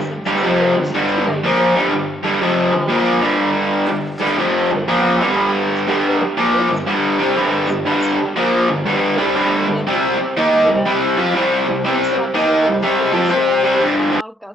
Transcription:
Already playing: G2 D3
0.26 G2 D3 G3
0.43 F2 C3 F3
0.76 G2 D3
0.94 G2 D3 G3
1.26 G2 D3
1.44 A#2 F3 A#3
1.75 G2 D3 G3
1.92 G2 D3
2.23 G2 D3 G3
2.41 F2 C3 F3
2.72 G2 D3
2.89 A#2 F3 A#3
3.22 G2 D3 G3
3.88 G2 D3
4.20 G2 D3 G3
4.38 F2 C3 F3
4.71 G2 D3
4.88 A#2 F3 A#3
5.20 G2 D3 G3
5.88 G2 D3 G3
6.22 muted overdriven electric guitar stroke
6.38 A#2 F3 A#3
6.68 G2 D3
6.87 G2 D3 G3
7.19 C3 G3 C4
7.36 G2 D3 G3
7.67 G2 D3
7.86 G2 D3 G3
8.18 muted overdriven electric guitar stroke
8.36 A#2 F3 A#3
8.68 G2 D3
8.86 G2 D3 G3
9.18 C3 G3 C4
9.35 G2 D3 G3
9.68 G2 D3
9.87 C3 G3 C4
10.18 muted overdriven electric guitar stroke
10.37 D#3 A#3 D#4
10.68 C3 G3
10.85 C3 G3 C4
11.18 F3 C4 F4
11.35 C3 G3 C4
11.68 C3 G3
11.84 C3 G3 C4
12.16 muted overdriven electric guitar stroke
12.34 D#3 A#3 D#4
12.67 C3 G3
12.83 C3 G3 C4
13.13 F3 C4 F4
13.29 C4 G4 C5
13.63 C3 G3 C4
13.80 G2 D3
14.12 G2 D3

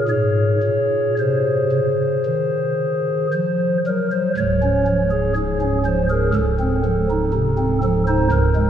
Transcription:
0.09 G#2 G#4 C#5
0.63 A#2
1.19 C3 C5
1.72 C#3
2.25 D#3
3.33 F3 C5
3.86 F#3 A#4
4.11 C5
4.37 C#1 C#2 C#5
4.62 C#4
4.87 F3
5.11 G#4
5.36 G#2 G#4
5.61 C#4
5.85 F3 C5
6.10 G#4 A#4
6.34 C#1 C#2 A4
6.59 C4
6.85 F3
7.10 D#4
7.33 C3
7.58 C4
7.83 F3 A4
8.07 D#4 C5
8.31 C#1 C#2 A#4
8.55 G#3

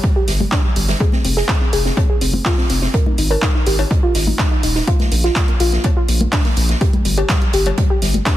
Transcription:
0.03 G3, kick, closed hi-hat
0.16 G4
0.28 G1 G3, snare, closed hi-hat, open hi-hat
0.40 G3, high conga
0.52 D4, kick, snare, clap, closed hi-hat
0.64 G3
0.76 G1 G3, closed hi-hat, open hi-hat
0.88 G3, snare, closed hi-hat
1.00 G#4, kick, closed hi-hat
1.12 C4, snare, high conga
1.25 F1 C4, closed hi-hat, open hi-hat
1.37 G#4, snare
1.49 C4, kick, snare, clap, closed hi-hat
1.61 C4
1.73 F1 G#4, closed hi-hat, open hi-hat
1.85 C4, snare
1.97 C4, kick, closed hi-hat, cowbell
2.09 G#4
2.21 F1 C4, closed hi-hat, open hi-hat
2.33 C4, high conga
2.45 F4, kick, snare, clap, open hi-hat
2.58 C4, snare
2.70 F1 C4, snare, closed hi-hat, open hi-hat
2.82 C4, snare
2.94 A#4, kick, closed hi-hat
3.06 D#4, high conga
3.18 G#1 D#4, closed hi-hat, open hi-hat
3.30 A#4, cowbell
3.42 D#4, kick, snare, clap, closed hi-hat
3.55 D#4
3.66 G#1 G4, closed hi-hat, open hi-hat
3.79 D#4, cowbell
3.91 D#4, kick, closed hi-hat
4.03 F4
4.15 G#1 D#4, snare, closed hi-hat, open hi-hat
4.27 D#4, high conga
4.39 D#4, kick, snare, clap, closed hi-hat
4.51 D#4
4.63 D#1 D#4, closed hi-hat, open hi-hat
4.75 D#4, snare
4.87 F4, kick, closed hi-hat
4.99 A#3, snare, closed hi-hat, high conga
5.12 A#1 A#3, closed hi-hat, open hi-hat
5.24 F4, snare, closed hi-hat
5.36 A#3, kick, snare, clap, closed hi-hat
5.48 A#3, closed hi-hat
5.60 A#1 F4, closed hi-hat, open hi-hat
5.72 A#3, snare, closed hi-hat
5.84 A#3, kick, closed hi-hat, cowbell
5.97 F4
6.08 A#1 A#3, closed hi-hat, open hi-hat
6.21 A#3, closed hi-hat, high conga
6.32 D4, kick, snare, clap, closed hi-hat, open hi-hat
6.45 A#3, snare, closed hi-hat
6.56 A#1 A#3, snare, closed hi-hat, open hi-hat
6.69 A#3, snare, closed hi-hat
6.81 G4, kick, closed hi-hat
6.93 G3, closed hi-hat, high conga
7.05 G1 G3, closed hi-hat, open hi-hat
7.18 G4, closed hi-hat, cowbell
7.29 G3, kick, snare, clap, closed hi-hat
7.42 G3, closed hi-hat
7.53 G1 G4, closed hi-hat, open hi-hat
7.66 G3, closed hi-hat, cowbell
7.77 G3, kick, closed hi-hat
7.90 G4
8.02 G1 G3, snare, closed hi-hat, open hi-hat
8.14 G3, closed hi-hat, high conga
8.26 D4, kick, snare, clap, closed hi-hat

